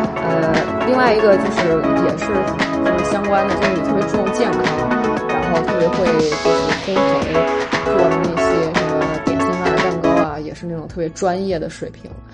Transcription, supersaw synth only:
X:1
M:4/4
L:1/8
Q:1/4=117
K:F#dor
V:1 name="Supersaw synth" clef=bass
[C,F,A,E]6- [C,F,A,E] [C,E,G,d]- | [C,E,G,d]8 | [D,A,B,F]8 | z8 |
z8 |]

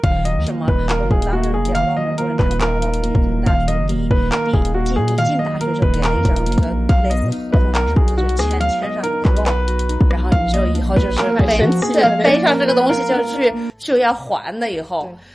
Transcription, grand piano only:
X:1
M:4/4
L:1/8
Q:1/4=140
K:Ebm
V:1 name="Grand piano"
f e z c B A G A | f e B c B4 | f e z c B A G A | f e B c B4 |
f ^d z =B _B A ^F A | f ^d B =B B4 | f e z c B A G A | f =d B c B4 |]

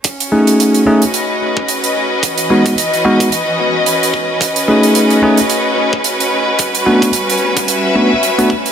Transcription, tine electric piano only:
X:1
M:4/4
L:1/16
Q:"Swing 16ths" 1/4=110
K:F#dor
V:1 name="Tine electric piano"
z2 [A,CDG]4 [A,CDG] z8 z | z2 [G,B,DF]2 z2 [G,B,DF]2 z8 | z2 [A,CDG]4 [A,CDG] z8 z | z2 [A,B,=DF]2 z6 [A,B,DF] z2 [A,B,DF] z2 |]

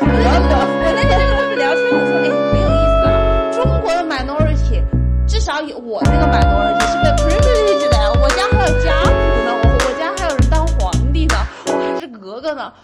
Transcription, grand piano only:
X:1
M:4/4
L:1/8
Q:"Swing 16ths" 1/4=80
K:F#m
V:1 name="Grand piano"
[C,G,D^EB]4- [C,G,DEB] [C,G,DEG]3 | [F,CEGA]8 | [C,G,D^EB]8 | [F,CEGA]6- [F,CEGA] [F,CEGB] |]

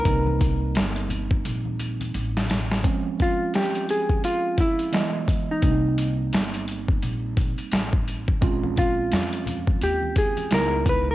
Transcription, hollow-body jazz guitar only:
X:1
M:4/4
L:1/16
Q:"Swing 16ths" 1/4=86
K:Cphr
V:1 name="Hollow-body jazz guitar"
B12 z4 | z2 F2 G2 A2 F2 =E4- E ^D- | ^D3 z12 z | z2 F6 G2 A2 B2 _c B |]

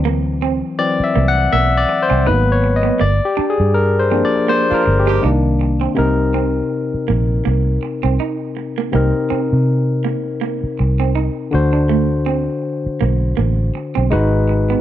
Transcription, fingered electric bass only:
X:1
M:4/4
L:1/16
Q:"Swing 16ths" 1/4=81
K:Cm
V:1 name="Fingered electric bass" clef=bass
D,,4 z2 C,,2 =B,,,2 z C,, A,,,4 | G,,, z2 G,,4 z3 G,,,2 C,,4 | C,,4 z2 B,,,2 C,,2 z C,, z4 | C,, z2 C,4 z3 C,,3 z D,,2- |
D,,4 z2 =B,,,2 =A,,,2 z B,,, _A,,,4 |]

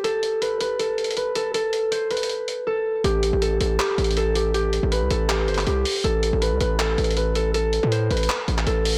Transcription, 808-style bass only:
X:1
M:4/4
L:1/16
Q:1/4=160
K:Am
V:1 name="808-style bass" clef=bass
z16 | z16 | A,,,3 A,,,3 A,,,2 z2 A,,,6- | A,,,3 A,,,2 C,, A,,,4 G,,,2 C,,2 z2 |
A,,,3 A,,,2 C,, A,,,4 A,,,6- | A,,,3 A,,3 A,,,2 z2 A,,,2 A,,,4 |]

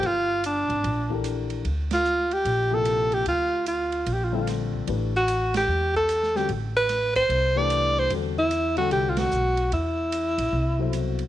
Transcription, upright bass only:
X:1
M:4/4
L:1/8
Q:"Swing" 1/4=149
K:Aphr
V:1 name="Upright bass" clef=bass
G,,,3 _A,,, B,,,4 | D,,4 B,,,4 | D,,4 B,,,4 | A,,,4 E,,4 |
A,,,4 C,,4 | E,,4 C,,2 =B,,,2 | E,,3 B,,, C,,4 |]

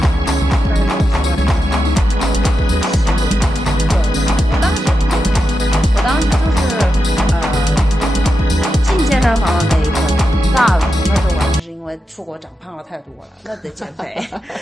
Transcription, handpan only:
X:1
M:4/4
L:1/16
Q:"Swing 16ths" 1/4=124
K:G#m
V:1 name="Handpan" clef=bass
z2 C z3 F, z D, B, z G, z G, B, D | z2 C z3 F, z D, B, z G, z B, z D, | z2 C z D z F, z D, B, z G, z B, z D, | z2 C z D z F, z D, B, z G, z B, z D, |
G, z C z D z F, z D, B, z G, z B, z D, | G, z C z3 F, z D, B, z G, z B, z D, |]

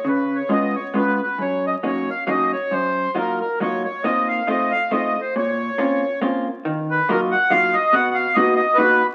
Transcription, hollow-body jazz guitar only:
X:1
M:3/4
L:1/8
Q:"Swing" 1/4=137
K:Db
V:1 name="Hollow-body jazz guitar"
D,2 [A,_CDF] z [A,CDF] z | G,,2 [G,B,DE] z [G,B,DE] z | G,,2 [G,B,EF] z [G,B,EF] z | [B,CEF]2 [=A,CEF] z [A,CEF] z |
B,,2 [B,CDF] z [B,CDF] z | [K:Ebm] E,2 [G,B,EF] z [G,B,EF] z | =B,,2 [^A,=B,^D^F] z [A,B,DF] z |]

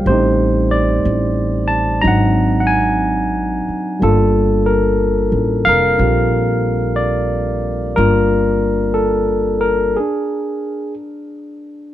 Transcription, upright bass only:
X:1
M:4/4
L:1/8
Q:"Swing" 1/4=61
K:Gm
V:1 name="Upright bass" clef=bass
A,,,2 A,,,2 _A,,,3 z | G,,,2- (3G,,, A,,, F,,, B,,,4 | G,,,4 z4 |]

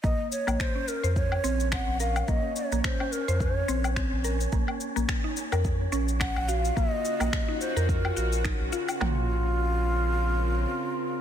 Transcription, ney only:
X:1
M:4/4
L:1/16
Q:"Swing 16ths" 1/4=107
K:Bbm
V:1 name="Ney"
e2 d2 c2 B2 d4 g2 f2 | e2 d2 c2 B2 d4 z4 | z12 g2 f2 | e6 c3/2 c/2 B6 z2 |
F16 |]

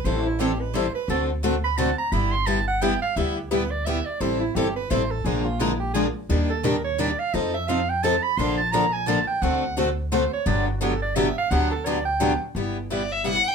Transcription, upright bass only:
X:1
M:3/4
L:1/8
Q:"Swing" 1/4=173
K:G
V:1 name="Upright bass" clef=bass
A,,,6 | D,,6 | G,,,6 | D,,6 |
A,,,2 G,,,2 A,,,2 | _B,,,6 | _E,,6 | =F,,6 |
_B,,,6 | D,,6 | G,,,6 | D,,6 |
G,,,6 |]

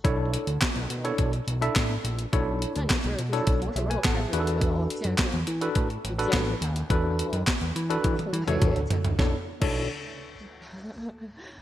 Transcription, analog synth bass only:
X:1
M:4/4
L:1/16
Q:1/4=105
K:Bdor
V:1 name="Analog synth bass" clef=bass
B,,,3 D,, z B,,, B,,2 B,,,2 B,,,2 A,,,2 ^A,,,2 | B,,,3 D,, z B,,, B,,2 B,,,2 B,,,2 A,,,2 E,,2- | E,,3 F,, z E,, E,2 A,,2 A,,,2 A,,,2 ^D,,2 | E,,3 F,, z E,, E,2 E, z E, E,, E,, D,, z D,, |
B,,, z2 B,,,2 z8 z3 |]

